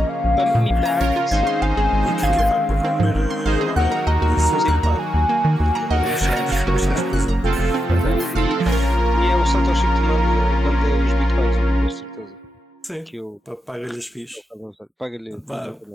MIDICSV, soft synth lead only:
0, 0, Header, 1, 2, 480
1, 0, Start_track
1, 0, Key_signature, -5, "minor"
1, 0, Tempo, 612245
1, 1030, Time_signature, 4, 2, 24, 8
1, 11586, End_track
2, 0, Start_track
2, 0, Title_t, "Soft synth lead"
2, 0, Program_c, 0, 80
2, 0, Note_on_c, 0, 75, 98
2, 70, Note_on_c, 0, 77, 105
2, 82, Note_off_c, 0, 75, 0
2, 546, Note_off_c, 0, 77, 0
2, 550, Note_on_c, 0, 77, 104
2, 773, Note_off_c, 0, 77, 0
2, 790, Note_on_c, 0, 77, 108
2, 1270, Note_on_c, 0, 80, 122
2, 1281, Note_off_c, 0, 77, 0
2, 1749, Note_on_c, 0, 77, 108
2, 1761, Note_off_c, 0, 80, 0
2, 2710, Note_off_c, 0, 77, 0
2, 2950, Note_on_c, 0, 78, 105
2, 3190, Note_on_c, 0, 82, 123
2, 3202, Note_off_c, 0, 78, 0
2, 3911, Note_on_c, 0, 80, 110
2, 3923, Note_off_c, 0, 82, 0
2, 4632, Note_on_c, 0, 78, 87
2, 4644, Note_off_c, 0, 80, 0
2, 5351, Note_off_c, 0, 78, 0
2, 6791, Note_on_c, 0, 82, 104
2, 9306, Note_off_c, 0, 82, 0
2, 11586, End_track
0, 0, End_of_file